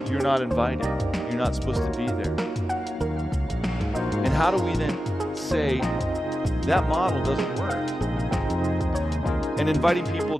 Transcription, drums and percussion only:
0.06 closed hi-hat soft
0.06 mid tom medium
0.06 shaker soft
0.20 shaker medium
0.37 closed hi-hat medium
0.37 shaker soft
0.51 shaker soft
0.83 shaker medium
1.00 kick medium
1.00 closed hi-hat medium
1.00 mid tom medium
1.00 shaker soft
1.14 snare medium
1.14 shaker soft
1.31 closed hi-hat soft
1.45 kick loud
1.45 shaker medium
1.62 closed hi-hat medium
1.62 shaker soft
1.76 kick loud
1.76 shaker soft
1.94 closed hi-hat soft
2.07 mid tom medium
2.07 shaker medium
2.24 closed hi-hat medium
2.24 shaker soft
2.38 snare loud
2.38 shaker soft
2.56 closed hi-hat soft
2.56 mid tom medium
2.56 shaker soft
2.70 shaker medium
2.87 closed hi-hat medium
2.87 shaker soft
3.01 shaker soft
3.19 shaker soft
3.32 kick loud
3.32 shaker medium
3.50 kick medium
3.50 closed hi-hat medium
3.50 shaker soft
3.64 snare medium
3.64 shaker soft
3.81 kick medium
3.81 snare soft
3.81 closed hi-hat soft
3.96 shaker medium
4.12 closed hi-hat medium
4.12 shaker soft
4.26 kick loud
4.26 crash loud
4.26 shaker soft
4.43 closed hi-hat soft
4.43 shaker soft
4.57 mid tom medium
4.57 shaker medium
4.75 closed hi-hat medium
4.75 shaker soft
4.89 snare medium
4.89 shaker soft
5.06 closed hi-hat soft
5.06 mid tom medium
5.06 shaker soft
5.20 shaker medium
5.37 closed hi-hat medium
5.37 shaker soft
5.52 shaker soft
5.69 shaker soft
5.82 snare medium
5.82 shaker medium
6.00 kick medium
6.00 closed hi-hat medium
6.00 mid tom medium
6.00 shaker soft
6.15 shaker soft
6.32 closed hi-hat soft
6.32 shaker soft
6.45 kick loud
6.45 shaker medium
6.63 closed hi-hat medium
6.63 shaker soft
6.76 kick loud
6.76 shaker soft
6.94 closed hi-hat soft
6.94 shaker soft
7.08 mid tom medium
7.08 shaker medium
7.25 closed hi-hat medium
7.25 shaker soft
7.39 snare medium
7.39 shaker soft
7.57 closed hi-hat soft
7.57 mid tom medium
7.57 shaker soft
7.71 shaker medium
7.88 closed hi-hat medium
7.88 shaker soft
8.02 shaker soft
8.19 shaker soft
8.32 kick loud
8.32 snare medium
8.32 shaker medium
8.50 closed hi-hat medium
8.50 shaker soft
8.64 shaker soft
8.81 kick loud
8.81 closed hi-hat soft
8.81 shaker soft
8.95 shaker medium
9.12 closed hi-hat medium
9.12 shaker soft
9.26 kick loud
9.26 shaker soft
9.43 closed hi-hat soft
9.43 shaker soft
9.56 mid tom medium
9.56 shaker medium
9.74 closed hi-hat medium
9.74 shaker soft
9.88 snare medium
9.88 shaker soft
10.05 closed hi-hat soft
10.05 mid tom medium
10.05 shaker soft
10.20 shaker medium

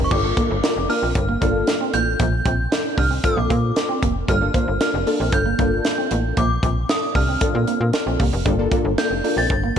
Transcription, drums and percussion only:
0.11 kick loud
0.11 crash medium
0.37 kick loud
0.37 closed hi-hat medium
0.64 snare loud
0.64 closed hi-hat loud
0.90 open hi-hat medium
1.15 kick loud
1.15 closed hi-hat loud
1.42 kick medium
1.42 closed hi-hat medium
1.67 snare medium
1.67 closed hi-hat medium
1.94 closed hi-hat medium
2.20 kick loud
2.20 closed hi-hat loud
2.46 kick loud
2.46 closed hi-hat medium
2.72 snare loud
2.72 closed hi-hat loud
2.98 kick loud
2.98 open hi-hat medium
3.24 kick loud
3.24 closed hi-hat loud
3.50 kick medium
3.50 closed hi-hat medium
3.76 snare medium
3.76 closed hi-hat medium
4.03 kick loud
4.03 closed hi-hat medium
4.28 kick loud
4.28 closed hi-hat medium
4.54 kick loud
4.54 closed hi-hat medium
4.81 snare loud
4.81 closed hi-hat loud
5.07 open hi-hat medium
5.32 kick loud
5.32 closed hi-hat loud
5.59 kick medium
5.59 closed hi-hat medium
5.85 snare medium
5.85 closed hi-hat medium
6.11 closed hi-hat medium
6.37 kick loud
6.37 closed hi-hat loud
6.63 kick loud
6.63 closed hi-hat medium
6.89 snare loud
6.89 closed hi-hat loud
7.15 kick loud
7.15 open hi-hat medium
7.41 kick loud
7.41 closed hi-hat loud
7.67 closed hi-hat medium
7.93 snare medium
7.93 closed hi-hat medium
8.20 kick loud
8.20 open hi-hat medium
8.46 kick loud
8.46 closed hi-hat medium
8.72 kick loud
8.72 closed hi-hat medium
8.98 snare loud
8.98 closed hi-hat loud
9.24 open hi-hat medium
9.50 kick loud
9.50 closed hi-hat medium

